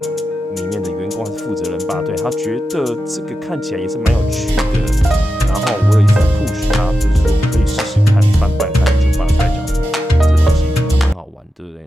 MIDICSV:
0, 0, Header, 1, 5, 480
1, 0, Start_track
1, 0, Key_signature, -4, "major"
1, 0, Tempo, 535714
1, 1715, Time_signature, 4, 2, 24, 8
1, 9968, End_track
2, 0, Start_track
2, 0, Title_t, "Felt piano"
2, 0, Program_c, 0, 0
2, 4100, Note_on_c, 0, 72, 97
2, 4523, Note_on_c, 0, 77, 87
2, 4545, Note_off_c, 0, 72, 0
2, 4575, Note_on_c, 0, 75, 109
2, 4587, Note_off_c, 0, 77, 0
2, 5032, Note_off_c, 0, 75, 0
2, 5045, Note_on_c, 0, 75, 97
2, 5519, Note_on_c, 0, 72, 102
2, 5555, Note_off_c, 0, 75, 0
2, 5992, Note_off_c, 0, 72, 0
2, 6005, Note_on_c, 0, 72, 93
2, 6465, Note_off_c, 0, 72, 0
2, 6493, Note_on_c, 0, 70, 83
2, 6950, Note_off_c, 0, 70, 0
2, 6970, Note_on_c, 0, 72, 74
2, 7330, Note_off_c, 0, 72, 0
2, 7703, Note_on_c, 0, 73, 91
2, 7931, Note_off_c, 0, 73, 0
2, 7945, Note_on_c, 0, 73, 102
2, 8415, Note_on_c, 0, 77, 109
2, 8444, Note_off_c, 0, 73, 0
2, 9141, Note_on_c, 0, 75, 105
2, 9167, Note_off_c, 0, 77, 0
2, 9370, Note_off_c, 0, 75, 0
2, 9377, Note_on_c, 0, 73, 93
2, 9968, Note_off_c, 0, 73, 0
2, 9968, End_track
3, 0, Start_track
3, 0, Title_t, "Harp"
3, 0, Program_c, 1, 46
3, 0, Note_on_c, 1, 51, 68
3, 0, Note_on_c, 1, 55, 53
3, 0, Note_on_c, 1, 56, 69
3, 0, Note_on_c, 1, 63, 52
3, 0, Note_on_c, 1, 70, 57
3, 31, Note_on_c, 1, 61, 54
3, 231, Note_off_c, 1, 56, 0
3, 267, Note_off_c, 1, 63, 0
3, 270, Note_on_c, 1, 63, 54
3, 506, Note_off_c, 1, 70, 0
3, 510, Note_on_c, 1, 70, 57
3, 739, Note_off_c, 1, 55, 0
3, 743, Note_on_c, 1, 55, 57
3, 980, Note_off_c, 1, 63, 0
3, 983, Note_on_c, 1, 63, 56
3, 1220, Note_off_c, 1, 70, 0
3, 1224, Note_on_c, 1, 70, 63
3, 1463, Note_off_c, 1, 61, 0
3, 1466, Note_on_c, 1, 61, 56
3, 1703, Note_off_c, 1, 51, 0
3, 1706, Note_on_c, 1, 51, 71
3, 1707, Note_off_c, 1, 70, 0
3, 1711, Note_on_c, 1, 70, 62
3, 1939, Note_off_c, 1, 61, 0
3, 1942, Note_on_c, 1, 61, 53
3, 2183, Note_off_c, 1, 63, 0
3, 2186, Note_on_c, 1, 63, 58
3, 2420, Note_off_c, 1, 70, 0
3, 2424, Note_on_c, 1, 70, 58
3, 2663, Note_off_c, 1, 55, 0
3, 2667, Note_on_c, 1, 55, 57
3, 2903, Note_off_c, 1, 63, 0
3, 2907, Note_on_c, 1, 63, 52
3, 3138, Note_off_c, 1, 70, 0
3, 3141, Note_on_c, 1, 70, 64
3, 3384, Note_off_c, 1, 61, 0
3, 3388, Note_on_c, 1, 61, 57
3, 3630, Note_on_c, 1, 44, 85
3, 3864, Note_off_c, 1, 63, 0
3, 3868, Note_on_c, 1, 63, 59
3, 4167, Note_off_c, 1, 61, 0
3, 4347, Note_off_c, 1, 63, 0
3, 4351, Note_on_c, 1, 63, 63
3, 4592, Note_off_c, 1, 55, 0
3, 4595, Note_on_c, 1, 55, 67
3, 4833, Note_on_c, 1, 72, 73
3, 5042, Note_off_c, 1, 70, 0
3, 5067, Note_off_c, 1, 63, 0
3, 5070, Note_on_c, 1, 63, 62
3, 5313, Note_on_c, 1, 60, 66
3, 5543, Note_off_c, 1, 44, 0
3, 5554, Note_on_c, 1, 44, 76
3, 5788, Note_off_c, 1, 63, 0
3, 5792, Note_on_c, 1, 63, 62
3, 6037, Note_off_c, 1, 60, 0
3, 6040, Note_on_c, 1, 60, 67
3, 6266, Note_off_c, 1, 63, 0
3, 6270, Note_on_c, 1, 63, 63
3, 6506, Note_off_c, 1, 55, 0
3, 6509, Note_on_c, 1, 55, 66
3, 6744, Note_off_c, 1, 72, 0
3, 6755, Note_on_c, 1, 72, 68
3, 6989, Note_off_c, 1, 63, 0
3, 6992, Note_on_c, 1, 63, 61
3, 7224, Note_off_c, 1, 60, 0
3, 7227, Note_on_c, 1, 60, 66
3, 7469, Note_off_c, 1, 51, 0
3, 7473, Note_on_c, 1, 51, 85
3, 7520, Note_off_c, 1, 44, 0
3, 7700, Note_off_c, 1, 63, 0
3, 7704, Note_on_c, 1, 63, 63
3, 7939, Note_on_c, 1, 61, 66
3, 7993, Note_off_c, 1, 60, 0
3, 7993, Note_off_c, 1, 72, 0
3, 8186, Note_off_c, 1, 63, 0
3, 8189, Note_on_c, 1, 63, 68
3, 8428, Note_off_c, 1, 55, 0
3, 8431, Note_on_c, 1, 55, 65
3, 8667, Note_on_c, 1, 70, 67
3, 8914, Note_off_c, 1, 63, 0
3, 8917, Note_on_c, 1, 63, 62
3, 9151, Note_off_c, 1, 61, 0
3, 9155, Note_on_c, 1, 61, 61
3, 9389, Note_off_c, 1, 51, 0
3, 9393, Note_on_c, 1, 51, 82
3, 9627, Note_off_c, 1, 63, 0
3, 9631, Note_on_c, 1, 63, 62
3, 9873, Note_off_c, 1, 61, 0
3, 9877, Note_on_c, 1, 61, 61
3, 9968, Note_off_c, 1, 51, 0
3, 9968, Note_off_c, 1, 55, 0
3, 9968, Note_off_c, 1, 61, 0
3, 9968, Note_off_c, 1, 63, 0
3, 9968, Note_off_c, 1, 70, 0
3, 9968, End_track
4, 0, Start_track
4, 0, Title_t, "Analog synth bass"
4, 0, Program_c, 2, 38
4, 3641, Note_on_c, 2, 32, 99
4, 3742, Note_off_c, 2, 32, 0
4, 4011, Note_on_c, 2, 27, 88
4, 4318, Note_off_c, 2, 27, 0
4, 4365, Note_on_c, 2, 32, 87
4, 4686, Note_off_c, 2, 32, 0
4, 4838, Note_on_c, 2, 32, 95
4, 4941, Note_off_c, 2, 32, 0
4, 5210, Note_on_c, 2, 44, 103
4, 5517, Note_off_c, 2, 44, 0
4, 5554, Note_on_c, 2, 32, 99
4, 5659, Note_off_c, 2, 32, 0
4, 5933, Note_on_c, 2, 27, 83
4, 6239, Note_off_c, 2, 27, 0
4, 6279, Note_on_c, 2, 32, 97
4, 6603, Note_off_c, 2, 32, 0
4, 6757, Note_on_c, 2, 32, 95
4, 6860, Note_off_c, 2, 32, 0
4, 7128, Note_on_c, 2, 44, 107
4, 7436, Note_off_c, 2, 44, 0
4, 7471, Note_on_c, 2, 27, 93
4, 7577, Note_off_c, 2, 27, 0
4, 7849, Note_on_c, 2, 37, 83
4, 8157, Note_off_c, 2, 37, 0
4, 8195, Note_on_c, 2, 27, 97
4, 8521, Note_off_c, 2, 27, 0
4, 8676, Note_on_c, 2, 27, 96
4, 8780, Note_off_c, 2, 27, 0
4, 9053, Note_on_c, 2, 39, 111
4, 9359, Note_off_c, 2, 39, 0
4, 9387, Note_on_c, 2, 27, 106
4, 9495, Note_off_c, 2, 27, 0
4, 9770, Note_on_c, 2, 37, 85
4, 9968, Note_off_c, 2, 37, 0
4, 9968, End_track
5, 0, Start_track
5, 0, Title_t, "Drums"
5, 30, Note_on_c, 9, 69, 65
5, 120, Note_off_c, 9, 69, 0
5, 159, Note_on_c, 9, 69, 54
5, 248, Note_off_c, 9, 69, 0
5, 510, Note_on_c, 9, 69, 86
5, 600, Note_off_c, 9, 69, 0
5, 644, Note_on_c, 9, 69, 51
5, 734, Note_off_c, 9, 69, 0
5, 759, Note_on_c, 9, 69, 40
5, 848, Note_off_c, 9, 69, 0
5, 995, Note_on_c, 9, 69, 81
5, 1085, Note_off_c, 9, 69, 0
5, 1125, Note_on_c, 9, 69, 50
5, 1214, Note_off_c, 9, 69, 0
5, 1236, Note_on_c, 9, 69, 37
5, 1326, Note_off_c, 9, 69, 0
5, 1475, Note_on_c, 9, 69, 70
5, 1564, Note_off_c, 9, 69, 0
5, 1612, Note_on_c, 9, 69, 55
5, 1702, Note_off_c, 9, 69, 0
5, 1704, Note_on_c, 9, 69, 46
5, 1794, Note_off_c, 9, 69, 0
5, 1948, Note_on_c, 9, 69, 63
5, 2037, Note_off_c, 9, 69, 0
5, 2078, Note_on_c, 9, 69, 52
5, 2167, Note_off_c, 9, 69, 0
5, 2181, Note_on_c, 9, 69, 47
5, 2270, Note_off_c, 9, 69, 0
5, 2422, Note_on_c, 9, 69, 67
5, 2512, Note_off_c, 9, 69, 0
5, 2564, Note_on_c, 9, 69, 50
5, 2654, Note_off_c, 9, 69, 0
5, 3636, Note_on_c, 9, 46, 66
5, 3637, Note_on_c, 9, 45, 79
5, 3639, Note_on_c, 9, 69, 49
5, 3643, Note_on_c, 9, 36, 110
5, 3726, Note_off_c, 9, 46, 0
5, 3727, Note_off_c, 9, 45, 0
5, 3728, Note_off_c, 9, 69, 0
5, 3733, Note_off_c, 9, 36, 0
5, 3876, Note_on_c, 9, 69, 73
5, 3966, Note_off_c, 9, 69, 0
5, 4012, Note_on_c, 9, 69, 59
5, 4016, Note_on_c, 9, 46, 70
5, 4102, Note_off_c, 9, 69, 0
5, 4106, Note_off_c, 9, 46, 0
5, 4117, Note_on_c, 9, 39, 111
5, 4118, Note_on_c, 9, 69, 55
5, 4207, Note_off_c, 9, 39, 0
5, 4207, Note_off_c, 9, 69, 0
5, 4248, Note_on_c, 9, 45, 71
5, 4337, Note_off_c, 9, 45, 0
5, 4367, Note_on_c, 9, 69, 85
5, 4412, Note_off_c, 9, 69, 0
5, 4412, Note_on_c, 9, 69, 73
5, 4452, Note_off_c, 9, 69, 0
5, 4452, Note_on_c, 9, 69, 59
5, 4492, Note_on_c, 9, 36, 96
5, 4506, Note_on_c, 9, 46, 62
5, 4512, Note_off_c, 9, 69, 0
5, 4512, Note_on_c, 9, 69, 50
5, 4533, Note_off_c, 9, 69, 0
5, 4533, Note_on_c, 9, 69, 40
5, 4576, Note_off_c, 9, 69, 0
5, 4576, Note_on_c, 9, 69, 33
5, 4581, Note_off_c, 9, 36, 0
5, 4595, Note_off_c, 9, 46, 0
5, 4598, Note_on_c, 9, 46, 54
5, 4603, Note_off_c, 9, 69, 0
5, 4603, Note_on_c, 9, 69, 51
5, 4688, Note_off_c, 9, 46, 0
5, 4693, Note_off_c, 9, 69, 0
5, 4841, Note_on_c, 9, 69, 83
5, 4843, Note_on_c, 9, 45, 78
5, 4904, Note_off_c, 9, 69, 0
5, 4904, Note_on_c, 9, 69, 62
5, 4933, Note_off_c, 9, 45, 0
5, 4971, Note_off_c, 9, 69, 0
5, 4971, Note_on_c, 9, 69, 61
5, 4975, Note_off_c, 9, 69, 0
5, 4975, Note_on_c, 9, 69, 57
5, 4982, Note_on_c, 9, 46, 69
5, 5030, Note_off_c, 9, 69, 0
5, 5030, Note_on_c, 9, 69, 47
5, 5071, Note_off_c, 9, 46, 0
5, 5079, Note_off_c, 9, 69, 0
5, 5079, Note_on_c, 9, 69, 50
5, 5080, Note_on_c, 9, 46, 56
5, 5084, Note_on_c, 9, 39, 90
5, 5168, Note_off_c, 9, 69, 0
5, 5169, Note_off_c, 9, 46, 0
5, 5174, Note_off_c, 9, 39, 0
5, 5304, Note_on_c, 9, 69, 90
5, 5393, Note_off_c, 9, 69, 0
5, 5446, Note_on_c, 9, 69, 54
5, 5449, Note_on_c, 9, 46, 74
5, 5452, Note_on_c, 9, 45, 71
5, 5535, Note_off_c, 9, 69, 0
5, 5539, Note_off_c, 9, 46, 0
5, 5542, Note_off_c, 9, 45, 0
5, 5553, Note_on_c, 9, 36, 123
5, 5558, Note_on_c, 9, 69, 54
5, 5561, Note_on_c, 9, 46, 63
5, 5642, Note_off_c, 9, 36, 0
5, 5648, Note_off_c, 9, 69, 0
5, 5651, Note_off_c, 9, 46, 0
5, 5800, Note_on_c, 9, 69, 86
5, 5890, Note_off_c, 9, 69, 0
5, 5931, Note_on_c, 9, 46, 72
5, 5933, Note_on_c, 9, 69, 63
5, 6021, Note_off_c, 9, 46, 0
5, 6023, Note_off_c, 9, 69, 0
5, 6040, Note_on_c, 9, 39, 92
5, 6041, Note_on_c, 9, 45, 69
5, 6042, Note_on_c, 9, 46, 64
5, 6045, Note_on_c, 9, 69, 55
5, 6130, Note_off_c, 9, 39, 0
5, 6130, Note_off_c, 9, 45, 0
5, 6131, Note_off_c, 9, 46, 0
5, 6134, Note_off_c, 9, 69, 0
5, 6280, Note_on_c, 9, 69, 89
5, 6370, Note_off_c, 9, 69, 0
5, 6409, Note_on_c, 9, 36, 95
5, 6409, Note_on_c, 9, 46, 59
5, 6412, Note_on_c, 9, 69, 57
5, 6498, Note_off_c, 9, 36, 0
5, 6498, Note_off_c, 9, 46, 0
5, 6502, Note_off_c, 9, 69, 0
5, 6517, Note_on_c, 9, 69, 49
5, 6522, Note_on_c, 9, 46, 58
5, 6607, Note_off_c, 9, 69, 0
5, 6611, Note_off_c, 9, 46, 0
5, 6654, Note_on_c, 9, 45, 66
5, 6741, Note_on_c, 9, 69, 93
5, 6743, Note_off_c, 9, 45, 0
5, 6757, Note_on_c, 9, 36, 67
5, 6831, Note_off_c, 9, 69, 0
5, 6846, Note_off_c, 9, 36, 0
5, 6882, Note_on_c, 9, 46, 68
5, 6884, Note_on_c, 9, 69, 66
5, 6972, Note_off_c, 9, 46, 0
5, 6974, Note_off_c, 9, 69, 0
5, 6985, Note_on_c, 9, 39, 101
5, 6990, Note_on_c, 9, 69, 48
5, 6991, Note_on_c, 9, 46, 55
5, 7074, Note_off_c, 9, 39, 0
5, 7080, Note_off_c, 9, 46, 0
5, 7080, Note_off_c, 9, 69, 0
5, 7228, Note_on_c, 9, 45, 72
5, 7228, Note_on_c, 9, 69, 83
5, 7317, Note_off_c, 9, 45, 0
5, 7317, Note_off_c, 9, 69, 0
5, 7360, Note_on_c, 9, 46, 70
5, 7362, Note_on_c, 9, 69, 56
5, 7450, Note_off_c, 9, 46, 0
5, 7451, Note_off_c, 9, 69, 0
5, 7468, Note_on_c, 9, 69, 55
5, 7470, Note_on_c, 9, 46, 66
5, 7473, Note_on_c, 9, 36, 119
5, 7558, Note_off_c, 9, 69, 0
5, 7559, Note_off_c, 9, 46, 0
5, 7563, Note_off_c, 9, 36, 0
5, 7709, Note_on_c, 9, 69, 87
5, 7798, Note_off_c, 9, 69, 0
5, 7836, Note_on_c, 9, 45, 85
5, 7837, Note_on_c, 9, 69, 66
5, 7838, Note_on_c, 9, 46, 68
5, 7926, Note_off_c, 9, 45, 0
5, 7926, Note_off_c, 9, 69, 0
5, 7927, Note_off_c, 9, 46, 0
5, 7943, Note_on_c, 9, 69, 52
5, 7944, Note_on_c, 9, 46, 62
5, 7946, Note_on_c, 9, 39, 96
5, 8033, Note_off_c, 9, 69, 0
5, 8034, Note_off_c, 9, 46, 0
5, 8035, Note_off_c, 9, 39, 0
5, 8183, Note_on_c, 9, 69, 92
5, 8272, Note_off_c, 9, 69, 0
5, 8317, Note_on_c, 9, 46, 60
5, 8320, Note_on_c, 9, 69, 50
5, 8332, Note_on_c, 9, 36, 102
5, 8407, Note_off_c, 9, 46, 0
5, 8409, Note_off_c, 9, 69, 0
5, 8420, Note_on_c, 9, 69, 51
5, 8421, Note_off_c, 9, 36, 0
5, 8422, Note_on_c, 9, 46, 56
5, 8423, Note_on_c, 9, 45, 72
5, 8510, Note_off_c, 9, 69, 0
5, 8512, Note_off_c, 9, 46, 0
5, 8513, Note_off_c, 9, 45, 0
5, 8668, Note_on_c, 9, 69, 82
5, 8731, Note_off_c, 9, 69, 0
5, 8731, Note_on_c, 9, 69, 64
5, 8805, Note_on_c, 9, 46, 60
5, 8821, Note_off_c, 9, 69, 0
5, 8894, Note_off_c, 9, 46, 0
5, 8910, Note_on_c, 9, 39, 89
5, 8913, Note_on_c, 9, 46, 55
5, 8917, Note_on_c, 9, 69, 46
5, 8999, Note_off_c, 9, 39, 0
5, 9003, Note_off_c, 9, 46, 0
5, 9006, Note_off_c, 9, 69, 0
5, 9046, Note_on_c, 9, 45, 76
5, 9136, Note_off_c, 9, 45, 0
5, 9164, Note_on_c, 9, 69, 88
5, 9254, Note_off_c, 9, 69, 0
5, 9292, Note_on_c, 9, 69, 62
5, 9296, Note_on_c, 9, 46, 68
5, 9382, Note_off_c, 9, 69, 0
5, 9386, Note_off_c, 9, 46, 0
5, 9387, Note_on_c, 9, 36, 127
5, 9401, Note_on_c, 9, 69, 52
5, 9405, Note_on_c, 9, 46, 63
5, 9477, Note_off_c, 9, 36, 0
5, 9490, Note_off_c, 9, 69, 0
5, 9494, Note_off_c, 9, 46, 0
5, 9641, Note_on_c, 9, 45, 70
5, 9642, Note_on_c, 9, 69, 77
5, 9730, Note_off_c, 9, 45, 0
5, 9732, Note_off_c, 9, 69, 0
5, 9764, Note_on_c, 9, 46, 72
5, 9765, Note_on_c, 9, 69, 62
5, 9853, Note_off_c, 9, 46, 0
5, 9854, Note_off_c, 9, 69, 0
5, 9870, Note_on_c, 9, 39, 99
5, 9960, Note_off_c, 9, 39, 0
5, 9968, End_track
0, 0, End_of_file